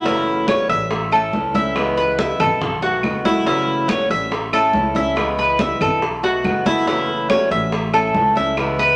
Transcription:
Already playing: F#1
0.05 C#3 E3 A3 C#4 E4 F#4, high bongo, high conga
0.27 high bongo, high conga
0.48 E3 A3 C#4 F#4 C#5, high bongo, high conga, claves
0.69 A1 E5, high bongo, high conga
0.91 muted steel-string acoustic guitar stroke, high bongo, high conga
1.12 A3 C#4 E4 A4, high conga, claves
1.33 C#2 E3 A3 C#4 E4, high bongo, low bongo, high conga
1.54 A3 C#4 E4 E5, high bongo, high conga
1.76 C#3 E3 G#3 B3 E4, high bongo, high conga, claves
1.97 B4, high bongo, high conga
2.19 E3 G#3 B3 E4 E5, high bongo, high conga
2.39 B1 A4, high bongo, high conga, low conga, claves
2.61 muted steel-string acoustic guitar stroke, high bongo, high conga, low conga
2.82 D#3 A3 B3 F#4, high conga
3.03 F#1 D#3 A3 B3 F#4, high bongo, low bongo, high conga, claves
3.25 D#3 A3 B3 E4 F#4, high bongo, high conga
3.46 C#3 E3 A3 C#4 E4 F#4, high bongo, high conga
3.68 high bongo, high conga
3.89 E3 A3 C#4 F#4 C#5, high bongo, high conga, claves
4.10 A1 E5, high bongo, high conga
4.31 muted steel-string acoustic guitar stroke, high bongo, high conga
4.53 A3 C#4 E4 A4, high conga, claves
4.74 C#2 E3 A3 C#4 E4, high bongo, low bongo, high conga
4.95 A3 C#4 E4 E5, high bongo, high conga
5.16 C#3 E3 G#3 B3 E4, high bongo, high conga, claves
5.38 B4, high bongo, high conga
5.59 E3 B3 E4 E5, high bongo, high conga
5.80 B1 A4, high bongo, high conga, low conga, claves
6.02 muted steel-string acoustic guitar stroke, high bongo, high conga
6.23 D#3 A3 B3 F#4, high conga
6.44 F#1 D#3 A3 B3 F#4, high bongo, low bongo, high conga, claves
6.65 D#3 A3 B3 E4 F#4, high bongo, high conga
6.87 C#3 E3 A3 C#4 E4 F#4, high bongo, high conga
7.09 high bongo, high conga
7.29 E3 A3 C#4 F#4 C#5, high bongo, high conga, claves
7.50 A1 E5, high bongo, high conga
7.72 muted steel-string acoustic guitar stroke, high bongo, high conga
7.93 A3 C#4 E4 A4, high conga, claves
8.14 C#2 E3 A3 C#4 E4, high bongo, low bongo, high conga
8.35 A3 C#4 E4 E5, high bongo, high conga
8.57 C#3 E3 G#3 B3 E4, high bongo, high conga, claves
8.79 B4, high bongo, high conga

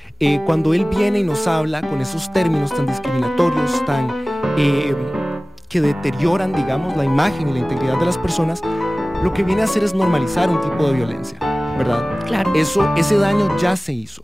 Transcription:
0.26 G3 G4 G5
0.79 A3 A4 A5
0.96 B3 B4 B5
1.30 A3 A4 A5
1.83 G3 G4 G5
2.35 A3 A4 A5
2.53 G3 G4 G5
2.71 B3 B4 B5
2.88 G3 G4 G5
3.05 C4 C5 C6
3.22 B3 B4 B5
3.39 C4 C5 C6
3.57 B3 B4 B5
3.73 C4 C5 C6
3.91 A3 A4 A5
4.09 B3 B4 B5
4.26 A3 A4 A5
4.43 D3 F#3 D4 C5
5.14 D3 F#3 D4 C5
5.84 G1 G2
6.19 G3 D4 B4
6.54 D2 D3 G4 G5
6.71 F#4 F#5
6.89 G3 D4 G4 B4 G5
7.07 B4 G#5 B5
7.25 E1 E2
7.59 G#3 D4 E4 G#4 G#5
7.77 A4 A5
7.94 B1 B2 B4 B5
8.11 A4 A5
8.28 G#3 D4 E4 G#4 G#5
8.63 A1 A2 A4 A5
8.81 B4 B5
8.98 G3 C#4 E4 A4 A5
9.15 A4 A5
9.33 E1 E2
9.50 B4 B5
9.67 G3 C#4 E4 C#5 C#6
10.01 A1 A2 B4 B5
10.36 G3 C#4 E4 A4 A5
10.54 C#5 C#6
10.71 E1 E2
11.07 G3 C#4 E4
11.41 D2 D3 A4 F#5 A5
11.75 F#3 C4 D4
11.93 D5 D6
12.11 A1 A2
12.45 F#3 C4 D4 C5 C6
12.79 D2 D3 D5 A5 D6
13.14 F#3 C4 D4
13.32 C5 C6
13.50 A1 A2 B4 B5

